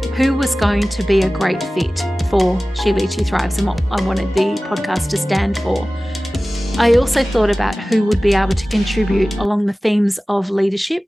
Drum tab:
CC |--------------------------------|--------------------------------|x-------------------------------|
HH |x-x-x---x-x-x-x-x-x-x-x-x-x---x-|x-x-x---x-x-x-x-x-x-x-x-x-x---xx|xxx-x---x-x-x-x-x-x-x-x-x-x---x-|
SD |--------r---------------r-------|--------r---------r-----r-------|--------o---------------o-------|
BD |------o-----------o---o---------|o-----o-----------o---o---------|o-----o-----------o---o---------|